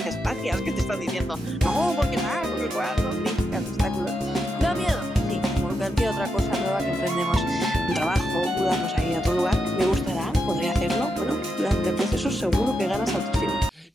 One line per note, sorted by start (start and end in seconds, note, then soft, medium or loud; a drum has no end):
0.00 0.51 C3 medium
0.00 0.49 A3 medium
0.00 0.54 A3 medium
0.00 0.51 C4 medium
0.00 0.52 C4 medium
0.00 0.54 G4 medium
0.00 1.58 G4 medium
0.00 0.55 B4 medium
0.00 0.28 E5 medium
0.11 0.22 A1 medium
0.11 closed hi-hat soft
0.11 shaker soft
0.25 0.47 A2 medium
0.25 1.35 C5 medium
0.25 muted clean electric guitar stroke soft
0.25 kick medium
0.25 open hi-hat medium
0.38 0.47 E4 medium
0.38 closed hi-hat soft
0.38 shaker soft
0.51 0.63 C2 medium
0.51 1.60 E3 medium
0.51 1.39 G3 medium
0.51 1.60 A#3 medium
0.51 1.39 C4 medium
0.51 1.60 C4 medium
0.51 0.60 E4 medium
0.51 1.39 E4 medium
0.51 1.40 A#4 medium
0.51 kick medium
0.51 closed hi-hat medium
0.51 shaker medium
0.65 0.77 C2 medium
0.65 muted clean electric guitar stroke soft
0.65 snare soft
0.65 closed hi-hat soft
0.65 shaker soft
0.79 1.02 C3 medium
0.79 kick medium
0.79 closed hi-hat medium
0.93 1.01 D4 medium
0.93 closed hi-hat medium
0.93 shaker soft
1.07 1.29 C3 medium
1.07 snare medium
1.07 shaker medium
1.20 1.28 E4 medium
1.20 kick medium
1.20 closed hi-hat soft
1.20 shaker soft
1.33 1.56 A#1 medium
1.33 muted clean electric guitar stroke soft
1.33 snare soft
1.33 open hi-hat medium
1.33 shaker soft
1.47 1.55 C4 medium
1.47 closed hi-hat soft
1.47 shaker medium
1.61 1.84 C#2 loud
1.61 3.78 D#3 medium
1.61 2.46 G#3 medium
1.61 3.48 G#3 medium
1.61 5.94 G#3 medium
1.61 3.78 C4 medium
1.61 1.69 D#4 medium
1.61 2.46 D#4 medium
1.61 3.49 F4 medium
1.61 2.46 F4 medium
1.61 3.78 F4 medium
1.61 3.48 C5 loud
1.61 2.46 C5 medium
1.61 1.91 G#5 loud
1.61 kick loud
1.61 crash loud
1.61 shaker medium
1.75 closed hi-hat medium
1.75 shaker medium
1.88 1.96 C4 medium
1.88 2.16 F5 medium
1.88 closed hi-hat medium
1.88 shaker medium
2.02 2.24 C#2 loud
2.02 muted clean electric guitar stroke soft
2.02 kick loud
2.02 closed hi-hat medium
2.02 shaker soft
2.15 2.42 F5 loud
2.15 muted clean electric guitar stroke soft
2.15 snare loud
2.15 shaker medium
2.29 closed hi-hat soft
2.29 shaker soft
2.42 2.66 D#2 medium
2.42 2.51 D#4 medium
2.42 2.69 D#5 medium
2.42 closed hi-hat medium
2.42 shaker medium
2.57 2.65 D#4 medium
2.57 closed hi-hat soft
2.57 shaker soft
2.70 2.78 F4 medium
2.70 3.49 D#5 medium
2.70 closed hi-hat loud
2.70 shaker medium
2.84 muted clean electric guitar stroke soft
2.84 snare soft
2.84 closed hi-hat soft
2.84 shaker soft
2.97 3.20 F2 medium
2.97 3.61 G#3 medium
2.97 3.61 D#4 medium
2.97 3.61 F4 medium
2.97 3.62 D#5 medium
2.97 kick loud
2.97 closed hi-hat medium
2.97 shaker soft
3.11 3.19 D#4 medium
3.11 closed hi-hat medium
3.11 shaker medium
3.26 snare loud
3.26 shaker medium
3.38 3.50 F2 medium
3.38 kick medium
3.38 closed hi-hat soft
3.38 shaker medium
3.52 3.63 A#1 loud
3.52 3.61 C4 medium
3.52 snare soft
3.52 open hi-hat medium
3.66 3.79 C2 medium
3.66 closed hi-hat medium
3.66 shaker medium
3.79 4.02 C#2 loud
3.79 8.13 C#3 medium
3.79 4.64 G#3 medium
3.79 5.67 G#3 medium
3.79 4.64 C#4 medium
3.79 5.96 C#4 medium
3.79 3.88 D#4 medium
3.79 4.65 D#4 medium
3.79 5.96 D#4 medium
3.79 5.67 F4 medium
3.79 5.67 C#5 loud
3.79 4.65 C#5 medium
3.79 4.05 G#5 loud
3.79 kick loud
3.79 closed hi-hat medium
3.79 shaker medium
3.93 closed hi-hat soft
3.93 shaker medium
4.07 4.15 C#4 medium
4.07 4.26 F5 medium
4.07 closed hi-hat medium
4.07 shaker soft
4.20 4.43 C#2 loud
4.20 muted clean electric guitar stroke soft
4.20 closed hi-hat medium
4.20 shaker soft
4.27 4.36 F#5 medium
4.34 4.75 F5 loud
4.34 snare loud
4.34 shaker medium
4.47 closed hi-hat medium
4.47 shaker soft
4.61 4.83 C2 loud
4.61 4.70 D#4 medium
4.61 kick medium
4.61 closed hi-hat medium
4.61 shaker medium
4.73 4.83 D#4 medium
4.73 5.17 D#5 medium
4.73 closed hi-hat soft
4.73 shaker medium
4.89 kick loud
4.89 closed hi-hat loud
4.89 shaker medium
5.02 5.11 C#4 medium
5.02 closed hi-hat soft
5.02 shaker soft
5.15 5.38 A#1 medium
5.15 5.79 G#3 medium
5.15 5.80 C#4 medium
5.15 5.80 D#4 medium
5.15 5.80 C#5 medium
5.15 5.70 F5 medium
5.15 muted clean electric guitar stroke soft
5.15 kick loud
5.15 closed hi-hat medium
5.15 shaker soft
5.29 5.37 F4 medium
5.29 closed hi-hat soft
5.29 shaker medium
5.42 5.66 C#2 medium
5.42 muted clean electric guitar stroke soft
5.42 snare loud
5.42 shaker medium
5.56 5.65 C#4 medium
5.56 kick medium
5.56 closed hi-hat soft
5.56 shaker medium
5.70 5.93 C2 loud
5.70 5.78 C#4 medium
5.70 open hi-hat medium
5.83 closed hi-hat medium
5.83 shaker medium
5.97 6.20 C#2 loud
5.97 6.82 A3 medium
5.97 8.14 A3 medium
5.97 8.14 B3 medium
5.97 7.85 B3 medium
5.97 6.06 C#4 medium
5.97 6.83 C#4 medium
5.97 8.14 F4 medium
5.97 6.83 F4 medium
5.97 7.85 A4 medium
5.97 6.83 B4 medium
5.97 7.85 E5 loud
5.97 6.28 A5 medium
5.97 kick loud
5.97 closed hi-hat medium
5.97 shaker medium
6.12 closed hi-hat soft
6.12 shaker medium
6.25 6.33 B3 medium
6.25 6.53 F5 medium
6.25 closed hi-hat medium
6.25 shaker soft
6.38 6.61 C#2 loud
6.38 muted clean electric guitar stroke soft
6.38 kick medium
6.38 closed hi-hat medium
6.38 shaker soft
6.52 6.83 F5 loud
6.52 muted clean electric guitar stroke soft
6.52 snare loud
6.52 shaker medium
6.65 closed hi-hat soft
6.65 shaker soft
6.80 7.02 D2 medium
6.80 6.88 C#4 medium
6.80 7.11 E5 loud
6.80 closed hi-hat medium
6.80 shaker soft
6.93 7.01 C#4 medium
6.93 closed hi-hat soft
6.93 shaker soft
7.06 7.15 F4 medium
7.06 7.38 C#6 loud
7.06 closed hi-hat loud
7.06 shaker medium
7.20 muted clean electric guitar stroke soft
7.20 snare soft
7.20 closed hi-hat medium
7.20 shaker soft
7.33 7.56 E2 medium
7.33 7.97 A3 medium
7.33 7.97 C#4 medium
7.33 7.97 F4 medium
7.33 7.98 B4 medium
7.33 7.63 A5 loud
7.33 kick loud
7.33 closed hi-hat medium
7.33 shaker soft
7.46 7.55 C#4 medium
7.46 closed hi-hat medium
7.46 shaker medium
7.61 7.93 A5 loud
7.61 snare loud
7.61 shaker medium
7.74 7.86 E2 medium
7.74 kick medium
7.74 closed hi-hat medium
7.74 shaker medium
7.88 8.02 A1 medium
7.88 7.96 B3 medium
7.88 8.21 G5 medium
7.88 snare soft
7.88 open hi-hat medium
8.02 8.13 B1 medium
8.02 closed hi-hat medium
8.02 shaker medium
8.14 8.38 C#2 loud
8.14 12.49 D#3 medium
8.14 9.00 A3 medium
8.14 10.03 A3 medium
8.14 10.33 A3 medium
8.14 10.33 C#4 medium
8.14 9.00 D#4 medium
8.14 8.24 D#4 medium
8.14 10.03 F#4 medium
8.14 9.01 F#4 medium
8.14 10.33 F#4 medium
8.14 9.01 C#5 medium
8.14 10.03 D#5 medium
8.14 kick loud
8.14 closed hi-hat medium
8.14 shaker medium
8.20 8.45 A5 medium
8.29 closed hi-hat medium
8.29 shaker medium
8.43 8.51 C#4 medium
8.43 9.02 F#5 loud
8.43 closed hi-hat medium
8.43 shaker medium
8.56 8.79 C#2 loud
8.56 muted clean electric guitar stroke soft
8.56 closed hi-hat medium
8.56 shaker soft
8.70 muted clean electric guitar stroke soft
8.70 snare loud
8.70 shaker medium
8.84 closed hi-hat soft
8.84 shaker soft
8.97 9.20 C2 medium
8.97 9.06 D#4 medium
8.97 9.29 F5 loud
8.97 kick medium
8.97 open hi-hat medium
8.97 shaker soft
9.11 9.20 D#4 medium
9.11 closed hi-hat soft
9.11 shaker soft
9.25 10.09 D#5 medium
9.25 kick medium
9.25 closed hi-hat loud
9.25 shaker medium
9.37 9.46 C#4 medium
9.37 closed hi-hat medium
9.37 shaker medium
9.51 9.75 A1 medium
9.51 10.16 A3 medium
9.51 10.16 D#4 medium
9.51 10.16 F#4 medium
9.51 10.16 C#5 medium
9.51 muted clean electric guitar stroke soft
9.51 kick loud
9.51 closed hi-hat medium
9.51 shaker soft
9.65 9.74 F4 medium
9.65 closed hi-hat medium
9.65 shaker medium
9.79 10.02 C#2 loud
9.79 muted clean electric guitar stroke soft
9.79 snare loud
9.79 shaker medium
9.93 10.01 C#4 medium
9.93 kick medium
9.93 closed hi-hat medium
9.93 shaker medium
10.06 10.30 C2 loud
10.06 10.15 C#4 medium
10.06 open hi-hat medium
10.06 shaker medium
10.21 closed hi-hat medium
10.21 shaker medium
10.33 10.57 C#2 loud
10.33 11.19 G#3 medium
10.33 13.69 G#3 medium
10.33 12.22 G#3 medium
10.33 12.51 C4 medium
10.33 10.42 D#4 medium
10.33 11.19 D#4 medium
10.33 11.19 F4 medium
10.33 12.22 F4 medium
10.33 12.51 F4 medium
10.33 11.19 C5 medium
10.33 12.22 C5 medium
10.33 10.61 G#5 loud
10.33 kick loud
10.33 closed hi-hat medium
10.33 shaker medium
10.49 closed hi-hat soft
10.49 shaker medium
10.61 10.70 C4 medium
10.61 10.88 F5 medium
10.61 closed hi-hat medium
10.61 shaker medium
10.75 10.98 C#2 loud
10.75 muted clean electric guitar stroke soft
10.75 kick medium
10.75 closed hi-hat medium
10.75 shaker soft
10.88 11.19 F5 medium
10.88 muted clean electric guitar stroke soft
10.88 snare loud
10.88 shaker medium
11.02 closed hi-hat soft
11.02 shaker soft
11.16 11.39 D#2 loud
11.16 11.24 D#4 medium
11.16 11.44 D#5 medium
11.16 closed hi-hat medium
11.16 shaker medium
11.29 11.37 D#4 medium
11.29 closed hi-hat soft
11.29 shaker soft
11.42 11.51 F4 medium
11.42 12.22 D#5 medium
11.42 closed hi-hat loud
11.42 shaker medium
11.57 muted clean electric guitar stroke soft
11.57 snare soft
11.57 closed hi-hat medium
11.57 shaker soft
11.70 11.93 F2 medium
11.70 12.34 G#3 medium
11.70 12.34 D#4 medium
11.70 12.35 F4 medium
11.70 12.35 C5 medium
11.70 kick loud
11.70 closed hi-hat medium
11.70 shaker soft
11.84 11.93 D#4 medium
11.84 closed hi-hat medium
11.84 shaker medium
11.97 snare loud
11.97 shaker medium
12.12 12.23 F2 medium
12.12 kick medium
12.12 closed hi-hat medium
12.12 shaker medium
12.25 12.37 A#1 loud
12.25 12.34 C4 medium
12.25 snare soft
12.25 open hi-hat medium
12.39 12.53 C2 medium
12.39 closed hi-hat medium
12.39 shaker medium
12.52 12.75 C#2 loud
12.52 13.69 C#3 medium
12.52 13.37 G#3 medium
12.52 13.69 G#3 medium
12.52 13.37 C#4 medium
12.52 13.69 C#4 medium
12.52 13.37 D#4 medium
12.52 12.61 D#4 medium
12.52 13.69 D#4 medium
12.52 13.69 F4 medium
12.52 13.38 C#5 medium
12.52 13.69 C#5 loud
12.52 12.83 G#5 medium
12.52 kick loud
12.52 closed hi-hat medium
12.52 shaker medium
12.66 closed hi-hat soft
12.66 shaker medium
12.80 12.88 C#4 medium
12.80 13.08 F5 medium
12.80 closed hi-hat medium
12.80 shaker medium
12.94 13.16 C#2 loud
12.94 muted clean electric guitar stroke soft
12.94 closed hi-hat medium
12.94 shaker soft
13.07 13.33 F5 medium
13.07 muted clean electric guitar stroke soft
13.07 snare loud
13.07 shaker medium
13.20 closed hi-hat soft
13.20 shaker soft
13.34 13.56 C2 medium
13.34 13.43 D#4 medium
13.34 13.69 A#5 loud
13.34 kick medium
13.34 closed hi-hat medium
13.34 shaker medium
13.48 13.56 D#4 medium
13.48 closed hi-hat soft
13.48 shaker medium
13.62 kick loud
13.62 closed hi-hat loud
13.62 shaker medium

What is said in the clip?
desgracias que te están diciendo, no, porque tal, porque cual, ¿no? Críticas, obstáculos. ¿Da miedo? Sí, como cualquier otra cosa nueva que emprendemos, un trabajo, mudarnos a ir a otro lugar, me gustará, podría hacerlo. Bueno, durante el proceso seguro que ganas autoestima.